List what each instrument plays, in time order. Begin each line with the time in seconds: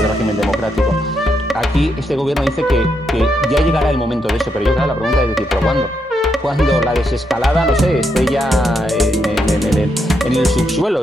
0.43 djembe slap
0.53 cross-stick
0.78 analog synth lead C5, djembe tone
0.91 analog synth lead C5, mid tom
1.15 analog synth lead D5
1.26 djembe tone
1.50 cross-stick
1.63 djembe slap
1.74 mid tom, djembe tone
2.36 djembe slap
2.47 cross-stick
2.61 analog synth lead B4
2.70 analog synth lead B4, djembe tone
2.84 mid tom
3.09 djembe slap
3.19 analog synth lead D5, djembe tone
3.44 cross-stick
3.57 djembe slap, djembe tone
3.68 mid tom
3.81 djembe tone
4.29 djembe slap
4.40 cross-stick
4.65 analog synth lead C5, djembe tone
4.78 analog synth lead C5, mid tom
5.03 analog synth lead D5
5.13 djembe tone
5.37 cross-stick
5.51 djembe slap
5.62 analog synth lead C5, mid tom, djembe tone
5.75 analog synth lead C5
6.10 analog synth lead A4
6.24 djembe slap
6.34 cross-stick
6.58 analog synth lead D5, djembe tone
6.72 mid tom
6.83 cross-stick
6.96 djembe slap
7.06 djembe tone
7.31 cross-stick
7.44 djembe slap, djembe tone
7.55 analog synth lead E5, mid tom
7.68 djembe tone
7.79 kalimba A3, closed hi-hat, high conga, low conga
7.92 kalimba G4
8.03 kalimba A3, open hi-hat
8.16 kalimba A3, closed hi-hat, djembe slap, high conga
8.27 kalimba A4, cross-stick, closed hi-hat
8.41 closed hi-hat
8.51 kalimba E3, analog synth lead C5, open hi-hat, high conga, djembe tone
8.65 analog synth lead C5, closed hi-hat, mid tom
8.76 closed hi-hat
8.89 analog synth lead D5, open hi-hat
9.00 open hi-hat, djembe tone
9.13 kalimba E4, closed hi-hat
9.24 kalimba A3, cross-stick, closed hi-hat, high conga
9.37 kalimba G4, djembe slap
9.48 kalimba A3, open hi-hat, mid tom, djembe tone
9.62 kalimba A3, closed hi-hat
9.72 kalimba A4, closed hi-hat, high conga, low conga
9.97 kalimba E3, open hi-hat
10.10 closed hi-hat, djembe slap, high conga
10.21 cross-stick, closed hi-hat
10.34 analog synth lead B4, closed hi-hat
10.44 analog synth lead B4, open hi-hat, high conga, djembe tone
10.58 kalimba E4, closed hi-hat, mid tom
10.69 kalimba A3, closed hi-hat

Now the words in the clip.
régimen democrático. Aquí este gobierno dice que, que ya llegará el momento de eso, pero yo claro, la pregunta es decir, ¿pero cuándo? Cuando la desescalada, no sé, esté ya en, en, en, en, el subsuelo.